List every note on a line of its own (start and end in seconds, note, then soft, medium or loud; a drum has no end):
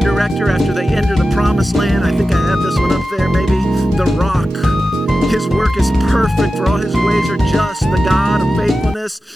0.00 0.25 A#1 medium
0.00 0.19 C3 medium
0.00 0.19 F3 medium
0.00 0.19 A#3 medium
0.00 0.19 D#4 medium
0.00 0.19 A#4 medium
0.00 0.47 G5 medium
0.00 kick loud
0.00 ride medium
0.17 snare soft
0.17 ride medium
0.30 0.99 C3 medium
0.30 0.99 F3 medium
0.30 0.99 A#3 medium
0.30 0.99 D#4 medium
0.30 0.99 G4 medium
0.30 hi-hat pedal medium
0.30 high conga medium
0.45 0.70 G1 medium
0.45 2.01 G5 medium
0.45 ride medium
0.59 snare loud
0.59 ride medium
0.74 ride medium
0.88 1.00 G1 medium
0.88 hi-hat pedal medium
0.88 low conga medium
1.02 kick medium
1.02 ride medium
1.02 high conga medium
1.15 1.61 C#2 medium
1.15 1.63 C3 medium
1.15 1.63 F3 medium
1.15 1.63 A#3 medium
1.15 1.63 D#4 medium
1.15 1.63 F4 medium
1.15 kick medium
1.15 ride medium
1.15 high conga medium
1.32 kick medium
1.32 ride medium
1.45 kick medium
1.45 hi-hat pedal medium
1.60 1.72 A#1 medium
1.60 ride medium
1.60 high conga medium
1.60 low conga medium
1.74 2.01 C2 medium
1.74 1.87 C3 medium
1.74 1.87 F3 medium
1.74 1.87 A#3 medium
1.74 1.87 D#4 medium
1.74 1.87 G4 loud
1.74 2.02 F5 medium
1.74 snare loud
1.74 ride medium
1.89 2.24 C3 medium
1.89 2.24 F3 medium
1.89 2.24 A#3 medium
1.89 2.24 D#4 medium
1.89 2.24 G4 medium
1.89 kick medium
1.89 ride medium
1.89 high conga soft
2.03 2.30 A#1 medium
2.03 2.31 D#5 medium
2.03 hi-hat pedal medium
2.03 low conga medium
2.18 ride medium
2.18 low conga medium
2.31 2.56 G#1 medium
2.31 3.00 C3 medium
2.31 3.00 F3 medium
2.31 3.01 A#3 medium
2.31 3.01 D#4 medium
2.31 3.00 G#4 medium
2.31 2.79 D#6 loud
2.31 kick loud
2.31 ride medium
2.47 snare soft
2.47 ride medium
2.60 hi-hat pedal medium
2.60 high conga medium
2.76 3.00 F1 medium
2.76 3.18 C6 medium
2.76 kick medium
2.76 ride medium
2.90 snare loud
2.90 ride medium
3.05 ride medium
3.18 3.31 F1 medium
3.18 3.53 C3 medium
3.18 3.53 F3 medium
3.18 3.54 A#3 medium
3.18 3.53 D#4 medium
3.18 3.54 G#4 medium
3.18 3.46 C6 medium
3.18 hi-hat pedal medium
3.18 low conga medium
3.33 kick medium
3.33 ride medium
3.33 high conga medium
3.47 3.93 C2 medium
3.47 3.89 A#5 medium
3.47 kick medium
3.47 ride medium
3.63 3.97 C3 medium
3.63 3.97 F3 medium
3.63 3.97 A#3 medium
3.63 3.97 D#4 medium
3.63 3.97 G#4 medium
3.63 ride medium
3.77 hi-hat pedal medium
3.92 4.15 G#1 medium
3.92 4.32 G#5 medium
3.92 ride medium
3.92 high conga medium
4.06 4.29 C3 medium
4.06 4.29 F3 medium
4.06 4.29 A#3 medium
4.06 4.29 D#4 medium
4.06 4.29 G#4 medium
4.06 snare loud
4.06 ride medium
4.21 kick medium
4.21 ride medium
4.21 high conga medium
4.34 4.47 G#1 medium
4.34 4.80 C3 medium
4.34 4.80 F3 medium
4.34 4.80 A#3 medium
4.34 4.80 D#4 medium
4.34 4.80 G#4 medium
4.34 hi-hat pedal medium
4.34 low conga medium
4.50 ride medium
4.63 4.87 G#1 medium
4.63 5.04 D#6 loud
4.63 kick loud
4.63 ride medium
4.79 snare soft
4.79 ride medium
4.92 5.60 C3 medium
4.92 5.60 F3 medium
4.92 5.60 A#3 medium
4.92 5.61 D#4 medium
4.92 5.61 G#4 medium
4.92 hi-hat pedal medium
4.92 high conga medium
5.08 5.32 F1 medium
5.08 5.47 C6 medium
5.08 ride medium
5.21 snare loud
5.21 ride medium
5.37 ride medium
5.50 5.63 F1 medium
5.50 5.81 C6 medium
5.50 hi-hat pedal medium
5.50 low conga medium
5.65 kick medium
5.65 ride medium
5.65 high conga medium
5.79 6.24 C2 loud
5.79 6.25 C3 medium
5.79 6.25 F3 medium
5.79 6.25 A#3 medium
5.79 6.25 D#4 medium
5.79 6.25 G#4 medium
5.79 6.25 A#5 medium
5.79 kick medium
5.79 ride medium
5.94 kick medium
5.94 ride medium
6.08 kick medium
6.08 hi-hat pedal medium
6.23 6.47 G#1 medium
6.23 6.66 G#5 medium
6.23 ride medium
6.23 high conga medium
6.37 6.49 C3 medium
6.37 6.49 F3 medium
6.37 6.49 A#3 medium
6.37 6.49 D#4 medium
6.37 6.49 F4 medium
6.37 snare loud
6.37 ride medium
6.53 6.65 C3 medium
6.53 6.65 F3 medium
6.53 6.65 A#3 medium
6.53 6.65 D#4 medium
6.53 6.66 A#4 medium
6.53 ride medium
6.66 6.78 A#1 medium
6.66 7.59 C3 medium
6.66 7.59 F3 medium
6.66 7.59 A#3 medium
6.66 7.59 D#4 medium
6.66 7.59 G4 medium
6.66 kick medium
6.66 hi-hat pedal medium
6.66 low conga medium
6.81 muted slap bass stroke soft
6.81 ride medium
6.94 7.18 A#1 medium
6.94 7.35 C6 loud
6.94 ride medium
7.11 snare soft
7.11 ride medium
7.24 hi-hat pedal medium
7.24 high conga medium
7.39 7.63 G1 medium
7.39 7.78 A#5 medium
7.39 kick medium
7.39 snare soft
7.39 ride medium
7.53 snare medium
7.53 ride medium
7.69 ride medium
7.81 7.94 G1 medium
7.81 8.16 C3 medium
7.81 8.16 F3 medium
7.81 8.16 A#3 medium
7.81 8.16 D#4 medium
7.81 8.16 G4 medium
7.81 8.64 A#5 loud
7.81 hi-hat pedal medium
7.81 low conga medium
7.96 kick medium
7.96 ride medium
7.96 high conga medium
8.10 8.54 C#2 medium
8.10 kick medium
8.10 ride medium
8.25 8.60 C3 medium
8.25 8.60 F3 medium
8.25 8.60 A#3 medium
8.25 8.60 D#4 medium
8.25 8.60 G4 medium
8.25 ride medium
8.39 hi-hat pedal medium
8.54 8.78 A#1 medium
8.54 ride medium
8.54 high conga medium
8.68 8.91 C3 medium
8.68 8.91 F3 medium
8.68 8.91 A#3 medium
8.68 8.92 D#4 medium
8.68 8.92 G4 medium
8.68 8.94 G5 medium
8.68 snare loud
8.68 ride medium
8.83 kick medium
8.83 ride medium
8.83 high conga medium